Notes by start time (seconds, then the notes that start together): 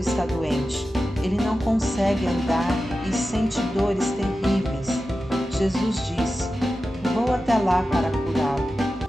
Already playing: A1
0.06 C4 F4 A4 C5, kick, snare, closed hi-hat
0.29 A1 C4 F4 A4 C5, kick, closed hi-hat
0.40 A1
0.50 C4 F4 A4 C5, snare, closed hi-hat
0.72 F1 C4 F4 A4 D5, closed hi-hat
0.84 closed hi-hat
0.95 G1 G2 D4 G4 A#4 D5, kick, snare, closed hi-hat
1.16 D4 G4 A#4 D5, kick, closed hi-hat
1.27 G1
1.38 D4 G4 A#4 F5, snare, closed hi-hat
1.60 F1 D4 G4 A#4 D5, kick, closed hi-hat
1.71 G1
1.81 D4 G4 A#4 D5, kick, snare
1.94 snare
2.04 G1 D4 G4 A#4 D5, snare
2.15 G1, snare
2.26 D4 G4 A#4 C5 G5, snare
2.37 snare
2.47 A1 D4 G4 A#4 F5 A#5, snare
2.59 A#1, snare
2.68 A#1 A#2 D4 F4 A#4 D5 F5, kick, snare, crash
2.81 ride
2.89 D4 F4 A#4 D5 G5, kick, ride
3.02 A#1, snare
3.11 D4 F4 A#4 D5 F5, snare, ride
3.33 A1 D4 F4 A#4 D5 F5, kick, ride
3.46 A#1, ride
3.55 D4 F4 A#4 D5 F5, snare, ride
3.77 A#1 D4 F4 A#4 D5 F5, kick, ride
3.99 D4 F4 A#4 D5 G5, snare, ride
4.21 A#1 D4 F4 A#4 D5 G5, kick, ride
4.43 C2 C3 C4 E4 G4 C5 E5, kick, snare, ride
4.56 ride
4.64 C4 E4 G4 C5 E5, kick, ride
4.77 C2
4.86 C4 E4 G4 C5 E5, snare, ride
5.08 A#1 C4 E4 G4 C5 E5, kick, ride
5.20 C2, ride
5.30 C4 E4 G4 C5 E5, snare, ride
5.53 C2 C4 E4 G4 C5 E5, kick, ride
5.63 C2
5.74 A5 C6, snare, ride
5.97 G1 E5 G5, kick, ride
6.17 F1 C4 F4 A4 C5 F5, kick, snare, ride
6.30 ride
6.39 C4 F4 A4 C5 F5, kick, ride
6.51 G1, snare
6.61 C4 F4 A4 C5 G5, snare, ride
6.83 F1 C4 F4 A4 C5 D#5, kick, ride
6.94 A1, ride
7.05 C4 F4 A4 C5 F5, snare, ride
7.26 A1 C4 F4 A4 C5 F5, kick, ride
7.37 A1
7.48 F5 A5, snare, ride
7.70 F1 A5 C6, kick, ride
7.91 G1 G2 D4 G4 A#4 D5 G5, kick, snare, ride
8.04 ride
8.12 D4 G4 A#4 D5 A#5, kick, ride
8.24 G1, snare
8.34 D4 G4 A#4 D5 A#5, snare, ride
8.57 F1 D4 G4 A#4 D5 A5, kick, ride
8.68 G1, ride
8.79 D4 G4 A#4 D5 G5, snare, ride
9.00 G1 D4 G4 A#4 D5 G5, kick, ride